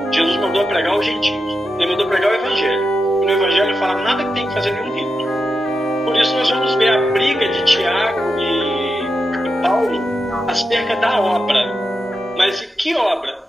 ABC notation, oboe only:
X:1
M:3/4
L:1/8
Q:1/4=73
K:Gphr
V:1 name="Oboe"
A B c2 d c | =B z B2 d B | c A G2 F E | D G F G A B |
=B z c2 B G |]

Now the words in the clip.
Jesus mandou pregar aos gentios, ele mandou pregar o evangelho. E no evangelho fala nada que tem que fazer nenhum rito. Por isso nós vamos ver a briga de Tiago e, e Paulo acerca da obra. Mas e que obra?